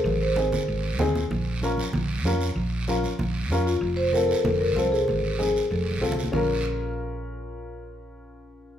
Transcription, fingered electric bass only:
\new Staff \with { instrumentName = "Fingered electric bass" } { \clef bass \time 4/4 \key bes \minor \tempo 4 = 191 aes,,2 aes,,4 ees,4 | bes,,2 bes,,4 f,4 | bes,,2 bes,,4 f,4 | f,,2 f,,4 c,4 |
aes,,2 f,,4 c,4 | bes,,1~ | bes,,1 | }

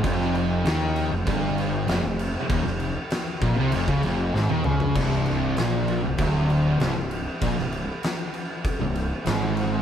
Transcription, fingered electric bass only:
\new Staff \with { instrumentName = "Fingered electric bass" } { \clef bass \time 4/4 \key f \dorian \tempo 4 = 98 f,,4 ees,8. f,,16 g,,4 f,,16 f,,8 r16 | ees,,16 f,,8 r8. bes,,16 c,16 f,,16 des,16 f,,8 aes,,16 ees,16 des,8 | c,,4 bes,,8. c,,16 d,,4 c,,16 c,,8 r16 | bes,,16 c,,8 r4. c,,8 r16 aes,,4 | }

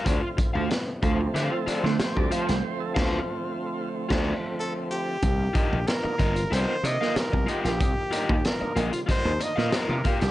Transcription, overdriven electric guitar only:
\new Staff \with { instrumentName = "Overdriven electric guitar" } { \time 4/4 \key c \dorian \tempo 4 = 93 <f' c'' d''>16 r8 <f' c'' f''>16 r8 <f' c'' f''>16 r16 <f' c'' f''>16 r16 <f' c'' d''>16 r8. <f' c'' f''>16 r16 | r8 <f' c'' f''>8 r4 r16 <f' c'' d''>8 r4 r16 | r8 <f' bes' ees''>16 r8. <f' bes' ees''>16 r16 <f' bes' ees''>16 r8 <f' bes' f''>16 r8 <f' bes' ees''>16 r16 | r8 <f' bes' ees''>16 r8. <f' bes' ees''>16 r16 <f' bes' ees''>16 r8 <f' bes' f''>16 <f' bes' ees''>16 r16 <f' bes' f''>16 r16 | }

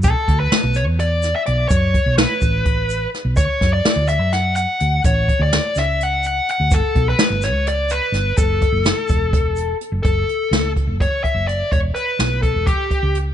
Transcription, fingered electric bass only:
\new Staff \with { instrumentName = "Fingered electric bass" } { \clef bass \time 7/8 \key fis \phrygian \tempo 4 = 126 b,,16 r16 d,8 r16 b,,8 e,4~ e,16 b,,8 | fis,8. b,,8 r16 a,,4.~ a,,16 b,,16 | d,16 r16 fis,8 r16 d,8 fis,4~ fis,16 d,8 | a,,8. d,8 r16 cis,4.~ cis,16 d,16 |
g,,16 r16 b,,8 r16 g,,8 cis,4~ cis,16 g,,8 | fis,,8. fis,,8 r16 e,,4.~ e,,16 fis,,16 | fis,,8 r8 cis,8. fis,,8 r8 fis,,8. | e,,8 r8 b,,8. e,,8 r8 cis,8. | }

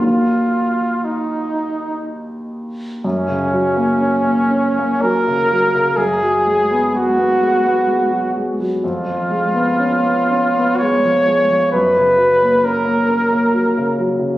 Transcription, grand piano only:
\new Staff \with { instrumentName = "Grand piano" } { \clef bass \time 3/4 \key ees \minor \tempo 4 = 63 <ees, ges bes ees'>2. | \key fis \major fis,16 cis16 fis16 ais16 cis'16 ais16 cis'16 ais16 fis16 cis16 fis16 cis16 | fis,16 fis16 gis16 b16 gis16 b16 gis16 b16 gis16 fis16 gis16 fis16 | eis,16 eis16 gis16 b16 cis'16 b16 cis'16 b16 gis16 eis16 gis16 eis16 |
fis,16 cis16 fis16 ais16 cis'16 ais16 cis'16 ais16 fis16 cis16 fis16 cis16 | }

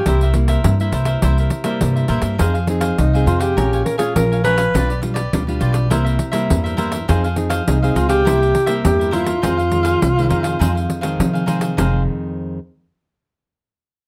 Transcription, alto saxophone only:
\new Staff \with { instrumentName = "Alto saxophone" } { \time 4/4 \key f \minor \tempo 4 = 102 g'8 r2. r8 | r4 ees'8 f'16 g'8. bes'16 aes'16 bes'8 b'8~ | b'8 r2. r8 | r4 ees'8 f'16 g'4~ g'16 g'8 f'8~ |
f'2. r4 | r1 | }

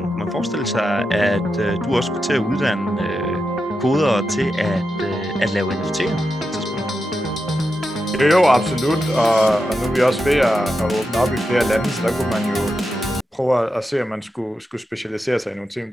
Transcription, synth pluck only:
\new Staff \with { instrumentName = "Synth pluck" } { \clef bass \time 4/4 \key f \minor \tempo 4 = 127 f16 r16 f'16 bes16 r16 aes16 aes16 r16 bes16 f16 bes16 f16 f16 r16 f16 bes16 | f16 r16 f'16 aes16 r16 g16 g16 r16 aes16 f16 r16 f16 f16 r16 f'16 aes16 | r16 g16 g16 r16 aes16 f16 r16 f16 f16 r16 f'16 aes16 r16 g16 g16 r16 | aes16 ees16 r16 ees16 ees16 r16 ees'16 aes16 r16 g16 g16 r16 aes16 ees16 r16 ees16 |
ees16 r16 ees'16 aes16 r16 g16 g16 r16 aes16 ees16 r16 ees16 ees16 r16 ees'16 aes16 | f16 r16 f'16 aes16 r16 g16 g16 r16 aes16 f16 r16 f16 f16 r16 f'16 aes16 | r16 g16 g16 r16 aes16 f16 r16 f16 f16 r16 f'16 aes16 r16 g16 g16 r16 | }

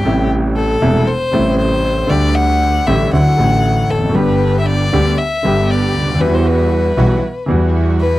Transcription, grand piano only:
\new Staff \with { instrumentName = "Grand piano" } { \clef bass \time 4/4 \key g \major \tempo 4 = 117 << { <a,, a, c g a e'>4. <e,, e, c g a e'>8 r8 <a,, a, c g a e'>4. | <d, d g a g'>4. <a,, a, d g a g'>8 <d, d fis a e'>8 <a,, a, d fis a e'>4. | <g,, g, d g b g'>4. <d, d g b g'>8 r8 <g,, g, d g b g'>4. | <e, e g b fis'>4. <b,, b, e g b fis'>8 r8 <e, e g b fis'>4. | } \\ { r1 | r2. r8 r32 e,32 f,32 fis,32 | r2. r8 r32 cis,32 d,32 ees,32 | r1 | } >> }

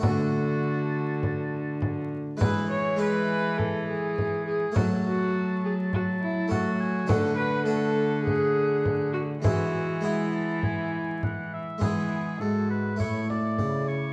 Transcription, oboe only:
\new Staff \with { instrumentName = "Oboe" } { \time 4/4 \key e \mixolydian \tempo 4 = 102 a''2.~ a''8 r8 | gis''4 gis''2. | a''2 a''4 a''8 gis''8 | fis''4 fis''2~ fis''8 r8 |
gis''4 gis''8 a''8 gis''4 fis''8 e''8 | gis'4 a'8 b'8 cis''8 d''4 cis''8 | }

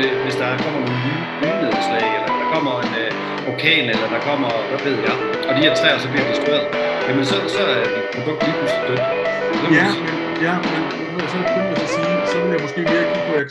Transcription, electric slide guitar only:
\new Staff \with { instrumentName = "Electric slide guitar" } { \time 4/4 \key e \minor \tempo 4 = 108 g'4. r4 <b' e''>8 <d'' g''>8 <e'' a''>8 | b''2. r4 | r4 g'16 a'16 b'16 e''16 e''8 r8 <a' d''>8 <a' d''>8 | <a' d''>8 <g' b'>8 <g' b'>8 <g' b'>8 b'8 r8 e''16 b'16 e''16 b'16 |
e''16 b'16 e''16 b'16 e'2. | r8 e''16 d''8 d''8. b'8 r8 d''4 | }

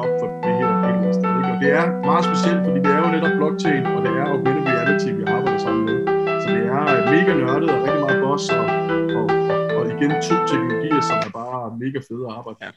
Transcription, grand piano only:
\new Staff \with { instrumentName = "Grand piano" } { \time 4/4 \key e \minor \tempo 4 = 149 r4 a''8 a'8 d''8 r8 a'8 fis''8 | r4 a''8 a'8 d''8 r8 a'8 fis''8 | r4 fis''8 g'8 c''8 r8 g'8 e''8 | r4 fis''8 g'8 c''8 r8 g'8 e''8 |
r4 e''8 g'8 b'8 r8 g'8 d''8 | r4 e''8 g'8 b'8 r8 g'8 d''8 | r4 fis''8 a'8 c''8 r8 a'8 e''8 | }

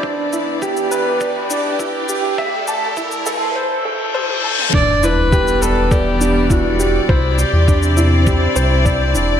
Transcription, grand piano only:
\new Staff \with { instrumentName = "Grand piano" } { \time 4/4 \key e \minor \tempo 4 = 102 d'8 e'8 g'8 b'8 d''8 d'8 e'8 g'8 | e''8 a''8 e'8 a'8 c''8 a'8 c''8 a''8 | d'8 e'8 g'8 b'8 d''8 d'8 e'8 g'8 | c''8 d''8 d'8 e'8 g'8 c''8 d''8 d'8 | }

